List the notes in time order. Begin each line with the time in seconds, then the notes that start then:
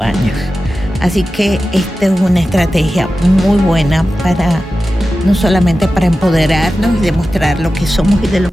Already playing: F#1 A3 C#4 G#4 A4 F#5
0.01 closed hi-hat
0.14 snare, closed hi-hat
0.34 closed hi-hat
0.55 closed hi-hat
0.66 G#1, kick
0.75 closed hi-hat
0.95 kick, closed hi-hat
1.06 A1
1.16 closed hi-hat
1.26 closed hi-hat
1.47 C#2
1.56 closed hi-hat
1.60 closed hi-hat
1.63 closed hi-hat
1.76 snare, closed hi-hat
1.97 closed hi-hat
2.17 closed hi-hat
2.28 kick
2.37 kick, closed hi-hat
2.48 F#2, closed hi-hat
2.57 F#1 G#3 G#4 C#5, kick, closed hi-hat
2.68 A1
2.78 closed hi-hat
2.88 closed hi-hat
2.98 F3 F4
3.09 F#1
3.18 closed hi-hat
3.22 closed hi-hat
3.25 closed hi-hat
3.38 snare, closed hi-hat
3.59 C#3 C#4, closed hi-hat
3.79 closed hi-hat
3.90 G#1, kick
3.99 closed hi-hat
4.19 C#3 C#4, kick, closed hi-hat
4.30 A1
4.40 closed hi-hat
4.51 closed hi-hat
4.71 A1
4.80 closed hi-hat
4.84 closed hi-hat
4.87 closed hi-hat
5.01 snare, closed hi-hat
5.12 C#2
5.21 closed hi-hat
5.32 F#1
5.41 closed hi-hat
5.52 C#2
5.61 kick, closed hi-hat
5.72 C#2
5.82 F#1 A3 A4 B4, kick, closed hi-hat
5.93 A1
6.02 closed hi-hat
6.13 closed hi-hat
6.22 F#3 F#4
6.33 F#1
6.42 closed hi-hat
6.46 closed hi-hat
6.49 closed hi-hat
6.63 snare, closed hi-hat
6.83 F3 F4, closed hi-hat
7.03 closed hi-hat
7.14 G#1, kick
7.24 closed hi-hat
7.44 C#3 C#4, kick, closed hi-hat
7.55 A1
7.64 closed hi-hat
7.75 F#1, closed hi-hat
8.05 closed hi-hat
8.08 closed hi-hat
8.11 closed hi-hat
8.15 C#2
8.25 snare, closed hi-hat
8.45 closed hi-hat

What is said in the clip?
años. Así que esta es una estrategia muy buena para no solamente para empoderarnos y demostrar lo que somos y de lo